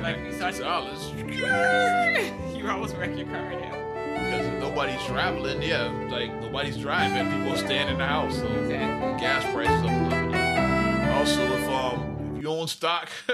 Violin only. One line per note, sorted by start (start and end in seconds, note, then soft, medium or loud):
0.07 1.00 D5 medium
1.49 1.70 G5 medium
1.72 2.18 E5 medium
2.16 2.39 D5 medium
2.39 2.61 C5 medium
2.62 2.83 A4 medium
2.83 3.26 B4 medium
3.27 3.49 A4 medium
3.50 3.58 C5 medium
3.72 3.80 D5 medium
3.95 4.17 E5 medium
4.16 4.41 F#5 loud
4.39 4.84 E5 medium
4.84 5.08 D5 medium
5.07 5.55 C5 medium
5.53 6.03 B4 medium
6.01 6.73 A4 medium
6.98 7.21 G5 loud
7.19 7.66 E5 loud
7.64 7.90 D5 medium
7.88 8.09 C5 medium
8.10 8.33 A4 medium
8.32 8.77 B4 loud
8.79 9.00 A4 loud
9.01 9.09 C5 loud
9.23 9.44 E5 loud
9.44 9.52 G5 loud
9.65 9.73 A5 loud
9.87 9.95 G5 loud
10.10 10.18 E5 loud
10.35 10.58 F#5 loud
10.57 11.05 E5 loud
11.03 11.97 D5 loud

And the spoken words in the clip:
Like if you saw two dollars. you almost wreck your car now. Because if nobody's traveling, yeah, like nobody's driving, people are staying in the house. So Exactly. gas prices are plummeting. Also, if um if you own stock,